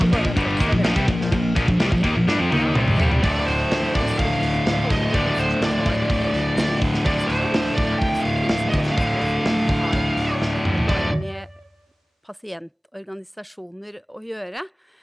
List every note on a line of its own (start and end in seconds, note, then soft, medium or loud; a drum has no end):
0.00 0.12 A#1 medium
0.00 0.10 A#2 medium
0.00 0.11 F3 medium
0.00 kick loud
0.12 0.24 A#1 loud
0.12 0.23 A#2 loud
0.12 0.24 F3 medium
0.12 kick medium
0.12 ride medium
0.25 0.36 A#1 medium
0.25 0.36 A#2 medium
0.25 0.37 F3 medium
0.25 kick medium
0.36 0.59 G1 loud
0.36 0.60 G2 loud
0.36 0.60 D3 loud
0.36 0.60 G3 loud
0.36 kick loud
0.36 ride loud
0.60 0.71 D#2 loud
0.60 0.72 D#3 medium
0.60 0.72 A#3 loud
0.60 kick loud
0.60 ride medium
0.72 0.83 A#1 medium
0.72 0.83 A#2 medium
0.72 0.84 F3 medium
0.72 kick medium
0.84 0.95 A#1 loud
0.84 0.96 A#2 medium
0.84 0.96 F3 loud
0.84 snare loud
0.84 ride loud
0.96 1.07 C2 loud
0.96 1.08 C3 medium
0.96 1.08 G3 loud
0.96 kick loud
1.08 1.30 A#1 medium
1.08 1.27 A#2 medium
1.08 1.28 F3 medium
1.08 kick loud
1.08 ride medium
1.21 snare soft
1.32 1.54 A#1 medium
1.32 1.51 A#2 medium
1.32 1.52 F3 medium
1.32 kick medium
1.32 ride loud
1.56 1.67 A#1 medium
1.56 1.67 A#2 loud
1.56 1.68 F3 loud
1.56 kick loud
1.56 ride medium
1.68 1.78 A#1 medium
1.68 1.79 A#2 medium
1.68 1.80 F3 medium
1.68 kick medium
1.79 1.90 C2 medium
1.79 1.91 C3 medium
1.79 1.91 G3 loud
1.79 snare loud
1.79 ride loud
1.91 2.03 A#1 medium
1.91 2.03 A#2 medium
1.91 2.03 F3 medium
1.91 kick loud
2.03 2.15 D#2 loud
2.03 2.15 D#3 medium
2.03 2.15 A#3 loud
2.03 kick medium
2.03 ride medium
2.16 2.26 A#1 medium
2.16 2.28 A#2 medium
2.16 2.28 F3 medium
2.27 2.38 G2 loud
2.27 2.39 G3 loud
2.27 2.39 D4 loud
2.27 snare medium
2.40 2.51 F2 loud
2.40 2.51 F3 medium
2.40 2.52 C4 loud
2.52 2.74 D#2 loud
2.52 2.75 D#3 loud
2.52 2.76 A#3 loud
2.52 2.76 D#4 loud
2.52 high tom medium
2.75 2.98 C2 loud
2.75 2.98 C3 medium
2.75 2.99 G3 medium
2.75 2.99 C4 loud
2.75 mid tom medium
2.88 mid tom loud
3.00 3.11 C2 loud
3.00 3.11 C3 medium
3.00 3.11 G3 loud
3.00 floor tom loud
3.12 3.23 C2 loud
3.12 3.22 C3 medium
3.12 3.23 G3 loud
3.12 floor tom medium
3.23 3.39 D1 loud
3.23 4.92 D2 medium
3.23 4.90 A2 loud
3.23 4.89 D3 loud
3.23 3.48 D5 medium
3.23 kick loud
3.23 open hi-hat medium
3.46 3.63 D1 medium
3.46 3.91 C5 medium
3.46 open hi-hat medium
3.71 3.87 D2 medium
3.71 snare loud
3.71 open hi-hat medium
3.94 4.11 D1 medium
3.94 4.18 D5 loud
3.94 kick medium
3.94 open hi-hat medium
4.19 4.35 D1 loud
4.19 4.91 F5 loud
4.19 kick loud
4.19 open hi-hat medium
4.43 4.58 D1 loud
4.43 open hi-hat medium
4.66 4.82 D1 medium
4.66 snare loud
4.66 open hi-hat medium
4.89 5.06 D1 medium
4.89 5.13 D2 medium
4.89 5.13 A2 medium
4.89 5.16 D3 medium
4.89 5.15 D#5 loud
4.89 kick medium
4.89 snare soft
4.89 open hi-hat medium
5.14 5.30 D1 medium
5.14 6.84 D2 medium
5.14 6.80 A2 loud
5.14 6.80 D3 medium
5.14 5.39 D5 loud
5.14 kick loud
5.14 open hi-hat medium
5.38 5.53 D1 medium
5.38 5.63 C5 medium
5.38 open hi-hat medium
5.62 5.77 D2 medium
5.62 6.78 D5 medium
5.62 snare loud
5.62 open hi-hat medium
5.86 6.02 D1 medium
5.86 kick medium
5.86 open hi-hat medium
6.10 6.26 D1 loud
6.10 kick loud
6.10 open hi-hat medium
6.34 6.49 D1 medium
6.34 open hi-hat medium
6.57 6.73 D1 loud
6.57 snare loud
6.57 open hi-hat medium
6.80 6.97 D1 medium
6.80 7.04 D2 medium
6.80 7.04 A2 medium
6.80 7.07 D3 medium
6.80 kick medium
6.80 open hi-hat medium
6.94 snare soft
7.04 7.21 D1 loud
7.04 8.75 D2 loud
7.04 8.72 A2 medium
7.04 8.72 D3 medium
7.04 7.30 D5 medium
7.04 kick loud
7.04 open hi-hat medium
7.27 7.45 D1 medium
7.27 7.72 C5 medium
7.27 open hi-hat medium
7.53 7.69 D2 medium
7.53 snare loud
7.53 open hi-hat medium
7.74 7.93 D1 medium
7.74 7.98 D5 medium
7.74 kick medium
7.74 open hi-hat medium
7.98 8.17 D1 medium
7.98 8.24 G5 loud
7.98 kick loud
7.98 open hi-hat medium
8.21 8.69 F5 medium
8.25 8.41 D1 medium
8.25 open hi-hat medium
8.49 8.65 D1 loud
8.49 snare loud
8.49 open hi-hat medium
8.69 9.00 D3 medium
8.69 8.76 D#5 medium
8.73 8.89 D1 medium
8.73 8.96 D2 medium
8.73 8.96 A2 medium
8.73 kick medium
8.73 open hi-hat medium
8.86 snare soft
8.92 10.34 F5 medium
8.97 9.13 D1 medium
8.97 10.63 D2 medium
8.97 10.64 A2 medium
8.97 10.62 D3 medium
8.97 kick loud
8.97 open hi-hat medium
9.21 9.37 D1 medium
9.21 open hi-hat medium
9.45 9.61 D2 medium
9.45 snare loud
9.45 open hi-hat medium
9.69 9.84 D1 medium
9.69 kick medium
9.69 open hi-hat medium
9.93 10.09 D1 medium
9.93 kick loud
9.93 open hi-hat medium
10.17 10.32 D1 medium
10.17 open hi-hat medium
10.41 10.57 D1 loud
10.41 snare medium
10.63 10.80 D1 medium
10.63 10.87 D2 medium
10.63 10.87 A2 medium
10.63 10.86 D3 medium
10.63 mid tom medium
10.78 floor tom medium
10.88 11.11 D1 medium
10.88 11.07 D2 medium
10.88 11.07 A2 medium
10.88 11.08 D3 loud
10.88 11.10 D5 medium
10.88 kick loud
10.88 crash medium